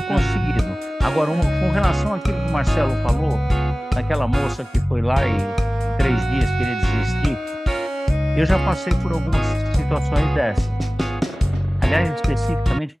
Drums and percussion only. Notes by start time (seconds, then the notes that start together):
0.17 kick, closed hi-hat
0.59 kick, cross-stick, closed hi-hat
0.82 closed hi-hat
1.01 kick, open hi-hat
1.42 kick, closed hi-hat
1.83 kick, closed hi-hat
2.06 closed hi-hat
2.25 kick, cross-stick, closed hi-hat
2.48 closed hi-hat
2.67 kick, closed hi-hat
2.89 closed hi-hat
3.09 kick, closed hi-hat
3.31 closed hi-hat
3.50 kick, closed hi-hat
3.92 kick, cross-stick, closed hi-hat
4.14 closed hi-hat
4.33 kick, open hi-hat
4.75 kick, closed hi-hat
5.16 kick, closed hi-hat
5.39 closed hi-hat
5.58 kick, cross-stick, closed hi-hat
5.81 closed hi-hat
6.00 kick, closed hi-hat
6.22 closed hi-hat
6.41 kick, closed hi-hat
6.63 closed hi-hat
6.83 kick, closed hi-hat
7.25 kick, cross-stick, closed hi-hat
7.47 closed hi-hat
7.66 kick, open hi-hat
8.08 kick, closed hi-hat
8.49 kick, closed hi-hat
8.72 closed hi-hat
8.91 kick, cross-stick, closed hi-hat
9.13 closed hi-hat
9.33 kick, closed hi-hat
9.55 closed hi-hat
9.74 kick, closed hi-hat
9.96 closed hi-hat
10.16 kick, closed hi-hat
10.58 kick, snare
10.80 snare
11.00 snare
11.22 snare
11.41 kick, closed hi-hat
11.82 kick, closed hi-hat
12.05 closed hi-hat
12.24 kick, cross-stick, closed hi-hat
12.46 closed hi-hat
12.66 kick, closed hi-hat